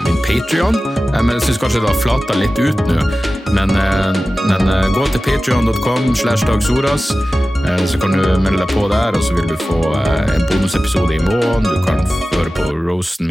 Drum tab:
CC |x---------------|----------------|----------------|----------------|
HH |xxxxxxxxxxxxxxox|xxxxxxxxxxxxxxox|xxxxxxxxxxxxxxox|xxxxxxxxxxxxxxox|
CP |------------x---|------------x---|------------x---|------------x---|
SD |----o-------o---|----o-------o---|----o-------o---|----o-------o---|
BD |o-------o-------|o-------o-o---o-|o-------o-------|o-------o-----o-|

CC |----------------|----------------|----------------|
HH |xxxxxxxxxxxxxxox|xxxxxxxxxxxxxxox|xxxxxxxxxxxxxxox|
CP |------------x---|------------x---|------------x---|
SD |----o-------o---|----o-------o---|----o-------o---|
BD |o-------o-------|o-------o-o---o-|o-------o-------|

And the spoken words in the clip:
min Patrion. Jeg syns kanskje det har flata litt ut nå, men, men gå til patrion.com slash dagsoras. Eh, så kan du melde deg på der, og så vil du få eh, en bonusepisode i måneden. Du kan høre på roasten